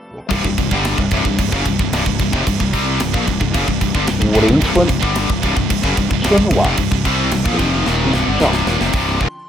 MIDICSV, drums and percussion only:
0, 0, Header, 1, 2, 480
1, 0, Start_track
1, 0, Key_signature, -3, "minor"
1, 0, Tempo, 539568
1, 273, Time_signature, 4, 2, 24, 8
1, 8261, End_track
2, 0, Start_track
2, 0, Title_t, "Drums"
2, 271, Note_on_c, 9, 49, 80
2, 274, Note_on_c, 9, 36, 106
2, 360, Note_off_c, 9, 49, 0
2, 363, Note_off_c, 9, 36, 0
2, 396, Note_on_c, 9, 36, 95
2, 485, Note_off_c, 9, 36, 0
2, 515, Note_on_c, 9, 49, 65
2, 516, Note_on_c, 9, 36, 81
2, 604, Note_off_c, 9, 49, 0
2, 605, Note_off_c, 9, 36, 0
2, 634, Note_on_c, 9, 36, 91
2, 723, Note_off_c, 9, 36, 0
2, 753, Note_on_c, 9, 49, 82
2, 759, Note_on_c, 9, 38, 108
2, 842, Note_off_c, 9, 49, 0
2, 848, Note_off_c, 9, 38, 0
2, 872, Note_on_c, 9, 36, 84
2, 961, Note_off_c, 9, 36, 0
2, 986, Note_on_c, 9, 49, 68
2, 992, Note_on_c, 9, 36, 88
2, 1075, Note_off_c, 9, 49, 0
2, 1081, Note_off_c, 9, 36, 0
2, 1112, Note_on_c, 9, 36, 80
2, 1201, Note_off_c, 9, 36, 0
2, 1233, Note_on_c, 9, 36, 92
2, 1233, Note_on_c, 9, 49, 90
2, 1322, Note_off_c, 9, 36, 0
2, 1322, Note_off_c, 9, 49, 0
2, 1355, Note_on_c, 9, 36, 94
2, 1444, Note_off_c, 9, 36, 0
2, 1473, Note_on_c, 9, 36, 87
2, 1475, Note_on_c, 9, 49, 65
2, 1562, Note_off_c, 9, 36, 0
2, 1564, Note_off_c, 9, 49, 0
2, 1595, Note_on_c, 9, 36, 93
2, 1684, Note_off_c, 9, 36, 0
2, 1715, Note_on_c, 9, 49, 92
2, 1721, Note_on_c, 9, 38, 108
2, 1804, Note_off_c, 9, 49, 0
2, 1810, Note_off_c, 9, 38, 0
2, 1834, Note_on_c, 9, 36, 98
2, 1923, Note_off_c, 9, 36, 0
2, 1951, Note_on_c, 9, 49, 65
2, 1953, Note_on_c, 9, 36, 91
2, 2040, Note_off_c, 9, 49, 0
2, 2042, Note_off_c, 9, 36, 0
2, 2074, Note_on_c, 9, 36, 87
2, 2163, Note_off_c, 9, 36, 0
2, 2196, Note_on_c, 9, 36, 97
2, 2203, Note_on_c, 9, 49, 82
2, 2285, Note_off_c, 9, 36, 0
2, 2292, Note_off_c, 9, 49, 0
2, 2314, Note_on_c, 9, 36, 93
2, 2403, Note_off_c, 9, 36, 0
2, 2434, Note_on_c, 9, 36, 85
2, 2442, Note_on_c, 9, 49, 65
2, 2523, Note_off_c, 9, 36, 0
2, 2531, Note_off_c, 9, 49, 0
2, 2668, Note_on_c, 9, 49, 82
2, 2673, Note_on_c, 9, 38, 113
2, 2757, Note_off_c, 9, 49, 0
2, 2762, Note_off_c, 9, 38, 0
2, 2795, Note_on_c, 9, 36, 106
2, 2884, Note_off_c, 9, 36, 0
2, 2914, Note_on_c, 9, 36, 85
2, 2915, Note_on_c, 9, 49, 59
2, 3003, Note_off_c, 9, 36, 0
2, 3004, Note_off_c, 9, 49, 0
2, 3032, Note_on_c, 9, 36, 85
2, 3121, Note_off_c, 9, 36, 0
2, 3153, Note_on_c, 9, 36, 103
2, 3155, Note_on_c, 9, 49, 81
2, 3242, Note_off_c, 9, 36, 0
2, 3244, Note_off_c, 9, 49, 0
2, 3272, Note_on_c, 9, 36, 91
2, 3361, Note_off_c, 9, 36, 0
2, 3392, Note_on_c, 9, 36, 86
2, 3396, Note_on_c, 9, 49, 59
2, 3481, Note_off_c, 9, 36, 0
2, 3484, Note_off_c, 9, 49, 0
2, 3511, Note_on_c, 9, 36, 84
2, 3600, Note_off_c, 9, 36, 0
2, 3623, Note_on_c, 9, 49, 82
2, 3628, Note_on_c, 9, 38, 111
2, 3712, Note_off_c, 9, 49, 0
2, 3717, Note_off_c, 9, 38, 0
2, 3752, Note_on_c, 9, 36, 96
2, 3841, Note_off_c, 9, 36, 0
2, 3871, Note_on_c, 9, 36, 87
2, 3872, Note_on_c, 9, 49, 57
2, 3960, Note_off_c, 9, 36, 0
2, 3961, Note_off_c, 9, 49, 0
2, 3990, Note_on_c, 9, 36, 85
2, 4079, Note_off_c, 9, 36, 0
2, 4106, Note_on_c, 9, 49, 75
2, 4109, Note_on_c, 9, 36, 103
2, 4195, Note_off_c, 9, 49, 0
2, 4198, Note_off_c, 9, 36, 0
2, 4230, Note_on_c, 9, 36, 93
2, 4319, Note_off_c, 9, 36, 0
2, 4352, Note_on_c, 9, 36, 85
2, 4356, Note_on_c, 9, 49, 58
2, 4441, Note_off_c, 9, 36, 0
2, 4445, Note_off_c, 9, 49, 0
2, 4472, Note_on_c, 9, 36, 85
2, 4561, Note_off_c, 9, 36, 0
2, 4585, Note_on_c, 9, 49, 82
2, 4591, Note_on_c, 9, 38, 105
2, 4674, Note_off_c, 9, 49, 0
2, 4680, Note_off_c, 9, 38, 0
2, 4712, Note_on_c, 9, 36, 92
2, 4801, Note_off_c, 9, 36, 0
2, 4833, Note_on_c, 9, 36, 88
2, 4833, Note_on_c, 9, 49, 64
2, 4922, Note_off_c, 9, 36, 0
2, 4922, Note_off_c, 9, 49, 0
2, 4952, Note_on_c, 9, 36, 89
2, 5041, Note_off_c, 9, 36, 0
2, 5072, Note_on_c, 9, 49, 94
2, 5073, Note_on_c, 9, 36, 98
2, 5161, Note_off_c, 9, 49, 0
2, 5162, Note_off_c, 9, 36, 0
2, 5191, Note_on_c, 9, 36, 91
2, 5280, Note_off_c, 9, 36, 0
2, 5314, Note_on_c, 9, 36, 89
2, 5315, Note_on_c, 9, 49, 61
2, 5403, Note_off_c, 9, 36, 0
2, 5404, Note_off_c, 9, 49, 0
2, 5434, Note_on_c, 9, 36, 90
2, 5522, Note_off_c, 9, 36, 0
2, 5552, Note_on_c, 9, 49, 89
2, 5557, Note_on_c, 9, 38, 120
2, 5641, Note_off_c, 9, 49, 0
2, 5646, Note_off_c, 9, 38, 0
2, 5673, Note_on_c, 9, 36, 98
2, 5762, Note_off_c, 9, 36, 0
2, 5789, Note_on_c, 9, 49, 64
2, 5791, Note_on_c, 9, 36, 87
2, 5878, Note_off_c, 9, 49, 0
2, 5880, Note_off_c, 9, 36, 0
2, 5911, Note_on_c, 9, 36, 92
2, 6000, Note_off_c, 9, 36, 0
2, 6026, Note_on_c, 9, 49, 91
2, 6031, Note_on_c, 9, 36, 88
2, 6115, Note_off_c, 9, 49, 0
2, 6119, Note_off_c, 9, 36, 0
2, 6152, Note_on_c, 9, 36, 96
2, 6241, Note_off_c, 9, 36, 0
2, 6272, Note_on_c, 9, 49, 64
2, 6274, Note_on_c, 9, 36, 82
2, 6361, Note_off_c, 9, 49, 0
2, 6363, Note_off_c, 9, 36, 0
2, 6507, Note_on_c, 9, 49, 90
2, 6513, Note_on_c, 9, 38, 114
2, 6596, Note_off_c, 9, 49, 0
2, 6602, Note_off_c, 9, 38, 0
2, 6633, Note_on_c, 9, 36, 110
2, 6722, Note_off_c, 9, 36, 0
2, 6754, Note_on_c, 9, 49, 61
2, 6755, Note_on_c, 9, 36, 90
2, 6843, Note_off_c, 9, 49, 0
2, 6844, Note_off_c, 9, 36, 0
2, 6996, Note_on_c, 9, 38, 68
2, 7085, Note_off_c, 9, 38, 0
2, 7236, Note_on_c, 9, 38, 80
2, 7325, Note_off_c, 9, 38, 0
2, 7473, Note_on_c, 9, 38, 89
2, 7562, Note_off_c, 9, 38, 0
2, 7592, Note_on_c, 9, 38, 85
2, 7681, Note_off_c, 9, 38, 0
2, 7714, Note_on_c, 9, 38, 100
2, 7803, Note_off_c, 9, 38, 0
2, 7836, Note_on_c, 9, 38, 90
2, 7925, Note_off_c, 9, 38, 0
2, 7944, Note_on_c, 9, 46, 52
2, 7950, Note_on_c, 9, 36, 103
2, 8033, Note_off_c, 9, 46, 0
2, 8039, Note_off_c, 9, 36, 0
2, 8191, Note_on_c, 9, 36, 78
2, 8261, Note_off_c, 9, 36, 0
2, 8261, End_track
0, 0, End_of_file